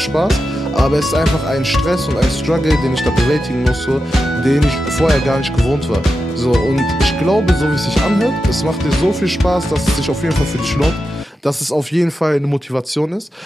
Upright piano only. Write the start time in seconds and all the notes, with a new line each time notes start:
Already playing: E4 B4
0.18 C#5
0.30 C#4
0.42 E4
0.55 C#4
0.66 B4
0.78 C#4
0.91 E4
1.03 C#4
1.14 B4
1.26 C#4
1.38 C#5
1.50 C#4
1.62 E4
1.85 B4
2.10 C#5
2.23 C#4
2.34 E4
2.46 C#4
2.58 B4
2.70 B3
2.82 E4
2.94 B3
3.06 G#4
3.17 B3
3.30 B4
3.42 B3
3.54 E4
3.78 G#4
4.01 B4
4.13 B3
4.25 E4
4.38 B3
4.49 G#4
4.62 B3
4.74 E4
4.86 B3
4.98 G#4
5.10 B3
5.22 B4
5.33 B3
5.46 E4
5.70 G#4
5.94 B4
6.06 B3
6.18 E4
6.30 B3
6.42 G#4
6.54 C#4
6.66 E4
6.77 C#4
6.89 A4
7.01 C#4
7.12 C#5
7.25 C#4
7.37 E4
7.60 A4
7.84 C#5
7.96 C#4
8.07 E4
8.20 C#4
8.31 A4
8.43 C#4
8.56 E4
8.67 C#4
8.79 A4
8.91 C#4
9.03 C#5
9.16 C#4
9.27 E4
9.52 A4
9.76 C#5
9.88 C#4
10.00 E4
10.12 C#4
10.24 A4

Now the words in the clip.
Spaß, aber es ist einfach ein Stress und ein Struggle, den ich da bewältigen muss, so, den ich vorher gar nicht gewohnt war. So, und ich glaube, so wie es sich anhört, es macht dir so viel Spaß, dass es sich auf jeden Fall für dich lohnt, dass es auf jeden Fall eine Motivation ist.